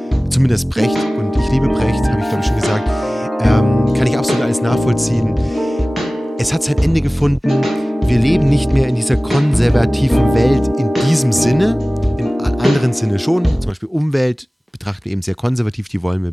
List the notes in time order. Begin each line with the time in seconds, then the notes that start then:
Already playing: A#3 D4 D#4 F4 G4
0.11 F1, kick, closed hi-hat
0.53 closed hi-hat
0.76 A3 D4
0.80 D#4 G4
0.96 finger snap, snare, closed hi-hat
1.35 F1 A#5, kick, closed hi-hat
1.63 A3 D4
1.68 D#4 G4
1.79 C2 A5, closed hi-hat
2.03 G5, kick
2.21 F5, closed hi-hat
2.46 kick
2.61 F4 D5 F5, finger snap, snare, closed hi-hat
2.86 G4 D#5, kick
3.03 C5, closed hi-hat
3.32 D#4 C5
3.44 C2 A#3 D4, kick, closed hi-hat
3.48 D#4 G4
3.87 closed hi-hat
4.29 finger snap, snare, closed hi-hat
4.67 A1 A#3 D4, closed hi-hat
4.71 D#4 G4
5.13 G1, closed hi-hat
5.37 kick
5.51 A#3 D4, closed hi-hat
5.55 D#4 A4
5.79 kick
5.96 finger snap, snare, closed hi-hat
6.37 closed hi-hat
6.78 F1, kick, closed hi-hat
7.20 closed hi-hat
7.44 A3 D4
7.48 D#4 G4, snare
7.63 finger snap, snare, closed hi-hat
8.02 F1, kick, closed hi-hat
8.28 A3 D4
8.33 D#4 G4
8.46 C2, closed hi-hat
8.71 kick
8.89 closed hi-hat
9.13 kick
9.30 finger snap, snare, closed hi-hat
9.53 A1, kick
9.68 C#2 A3 D4, kick, closed hi-hat
9.72 D#4 G4
10.10 C2 A#3 D4, kick, closed hi-hat
10.14 D#4 G4
10.54 closed hi-hat
10.95 finger snap, snare, closed hi-hat
11.36 A1 A#3 D4, closed hi-hat
11.40 D#4 G4
11.79 G1, closed hi-hat
12.04 kick
12.19 A#3 D4, closed hi-hat
12.23 D#4 F4
12.46 kick
12.64 finger snap, snare, closed hi-hat
13.05 closed hi-hat
13.45 F1, kick, closed hi-hat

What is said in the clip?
Zumindest Brecht und ich liebe Brecht, habe ich glaube ich schon gesagt. Ähm, kann ich absolut alles nachvollziehen. Es hat sein Ende gefunden. Wir leben nicht mehr in dieser konservativen Welt in diesem Sinne im anderen Sinne schon, zum Beispiel Umwelt betrachten wir eben sehr konservativ, die wollen wir